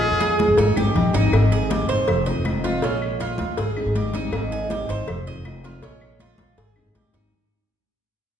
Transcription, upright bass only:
0.11 0.47 F2 medium
0.48 0.57 G1 medium
0.57 0.76 G#1 medium
0.76 0.94 G1 medium
0.95 1.12 A#1 medium
1.14 1.31 G#1 medium
1.32 1.86 G#1 loud
1.89 2.07 F#1 medium
2.07 2.34 F1 loud
2.36 2.80 F1 medium
2.83 3.36 A#1 loud
3.40 3.57 D#2 medium
3.58 3.85 G#1 loud
3.86 4.30 G#1 loud
4.33 4.86 G#1 loud
4.89 5.06 G#1 medium
5.07 5.34 F1 loud
5.36 5.80 F1 medium
5.82 6.36 A#1 loud
6.38 6.57 A#1 medium
6.58 6.84 G#1 loud
6.86 6.95 G#1 loud
7.14 7.31 G#1 loud

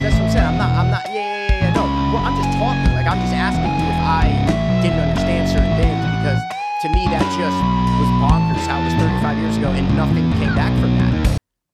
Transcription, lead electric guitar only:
0.00 0.41 E5 medium
0.39 1.05 F#5 medium
1.06 1.76 G#5 medium
1.75 2.45 B5 medium
2.43 3.11 G#5 medium
3.11 3.65 F#5 loud
3.66 4.18 G#5 loud
4.21 4.48 F#5 medium
4.47 5.12 E5 medium
5.18 5.81 E5 medium
5.84 6.51 F#5 medium
6.52 7.21 G#5 medium
7.21 8.33 B5 loud
8.32 10.54 A5 medium

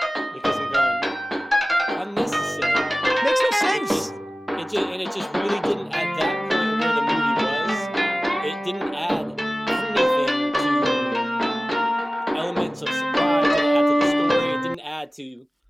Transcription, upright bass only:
0.44 1.43 G2 medium
2.17 3.16 G1 loud
3.90 4.89 G2 loud
5.63 6.62 D2 loud
7.07 7.32 D3 medium
7.36 8.35 C2 medium
9.09 10.08 D2 loud
10.53 10.78 D3 medium
10.82 11.81 C2 medium
12.55 13.54 D2 loud
14.00 14.25 D3 medium
14.28 14.74 C2 loud

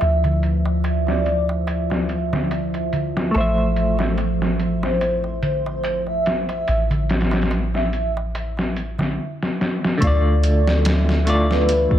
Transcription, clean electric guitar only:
0.00 3.28 D3 medium
0.00 3.30 A3 medium
0.00 3.32 F4 medium
0.00 3.33 D5 medium
3.31 9.16 A3 medium
3.31 3.37 A4 medium
3.38 9.20 C5 medium
3.38 9.21 E5 medium
9.98 11.20 D3 medium
9.98 11.22 A3 medium
10.04 11.23 F4 medium
10.04 11.25 D5 medium
11.25 11.99 D3 medium
11.25 11.99 A3 medium
11.25 11.99 F4 medium
11.30 11.99 D5 medium

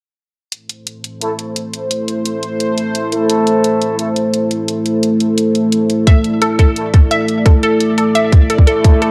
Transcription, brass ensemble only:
1.21 1.30 A3 medium
1.21 1.30 E4 medium
1.21 1.30 A4 loud
3.12 3.97 A3 loud
3.12 3.97 E4 medium
3.12 3.97 A4 loud
3.99 4.08 A3 medium
3.99 4.08 E4 medium
3.99 4.08 A4 loud
6.76 6.85 A3 medium
6.76 6.85 E4 medium
6.76 6.85 A4 loud
8.67 9.10 A3 loud
8.67 9.10 E4 medium
8.67 9.10 A4 loud

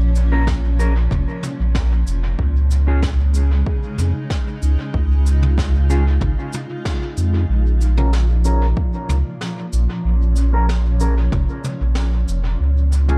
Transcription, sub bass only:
0.00 1.08 A#1 loud
1.11 1.25 F1 medium
1.60 2.04 A#1 medium
2.07 2.35 F1 medium
2.39 3.63 C#2 medium
3.98 4.13 F2 medium
4.62 4.77 C#2 loud
4.94 6.19 C#2 loud
6.22 6.36 G#1 medium
7.17 7.46 F2 medium
7.49 8.74 A#1 loud
9.09 9.23 C#2 medium
9.73 9.87 A#1 loud
10.05 11.29 A#1 medium
11.32 11.47 F1 medium
11.81 12.25 A#1 medium
12.28 12.56 F1 medium
12.60 13.18 C#2 medium

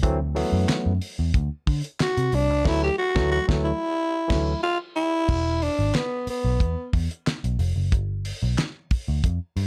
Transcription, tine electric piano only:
0.02 0.18 E3 loud
0.02 0.18 F#3 medium
0.02 0.18 A3 medium
0.02 0.18 C4 loud
0.35 0.92 E3 medium
0.35 0.92 F#3 medium
0.35 0.92 A3 medium
0.35 0.93 B3 loud
2.64 2.88 E3 loud
2.64 2.88 F#3 loud
2.64 2.88 A3 loud
3.15 3.38 E3 loud
3.15 3.38 F#3 loud
3.15 3.38 A3 loud
3.48 3.70 E3 loud
3.48 3.71 F#3 medium
3.48 3.71 A3 loud
4.28 4.52 E3 loud
4.28 4.52 F#3 medium
4.28 4.53 A3 medium

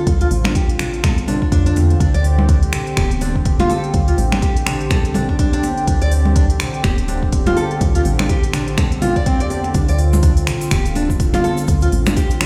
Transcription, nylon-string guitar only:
0.21 0.27 F4 medium
0.45 0.51 D4 medium
0.56 0.68 G4 medium
0.79 0.92 D4 medium
1.04 1.16 A4 medium
1.28 1.41 D4 medium
1.42 1.47 D4 medium
1.52 1.65 D4 loud
1.66 1.76 D4 loud
2.00 2.13 D4 medium
2.14 2.23 D5 loud
2.49 2.56 D4 medium
2.97 3.10 G4 medium
3.21 3.35 D4 medium
3.60 3.69 F4 loud
3.69 3.82 A4 loud
4.08 4.13 F4 medium
4.32 4.38 D4 medium
4.42 4.55 G4 medium
4.66 4.79 D4 medium
4.90 5.03 A4 medium
5.15 5.28 D4 medium
5.29 5.34 D4 medium
5.39 5.52 D4 loud
5.53 5.63 D4 loud
5.88 6.00 D4 medium
6.02 6.11 D5 loud
6.36 6.44 D4 medium
6.84 6.97 G4 medium
7.08 7.22 D4 medium
7.47 7.56 F4 loud
7.57 7.70 A4 loud
7.95 8.01 F4 medium
8.19 8.25 D4 medium
8.29 8.42 G4 medium
8.53 8.66 D4 medium
8.78 8.90 A4 medium
9.02 9.15 F4 loud
9.16 9.26 D5 loud
9.26 9.39 C4 loud
9.40 9.49 D5 medium
9.50 9.63 D5 medium
9.75 9.87 D4 medium
9.89 9.98 D5 loud
10.23 10.31 D4 medium
10.72 10.84 G4 medium
10.96 11.09 D4 medium
11.34 11.43 F4 loud
11.44 11.57 A4 loud
11.82 11.88 F4 medium
12.06 12.12 D4 medium
12.17 12.29 G4 medium
12.41 12.45 D4 medium

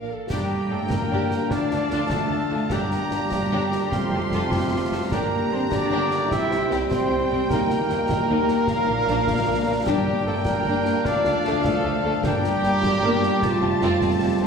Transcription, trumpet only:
0.32 0.73 G4 medium
0.72 0.90 A4 medium
0.91 1.53 A#4 medium
1.51 2.13 D5 medium
2.11 2.51 A4 medium
2.52 2.73 A4 medium
2.72 5.12 G4 medium
5.12 5.51 A#4 medium
5.53 5.61 C5 medium
5.73 6.30 D5 medium
6.32 6.69 E5 loud
6.91 7.28 C5 medium
7.31 7.50 C5 medium
7.50 9.83 A#4 loud
9.87 10.26 G4 medium
10.26 10.35 A4 medium
10.46 11.07 A#4 medium
11.06 11.64 D5 loud
11.65 12.04 A4 medium
12.04 12.13 A4 medium
12.25 14.30 G4 loud

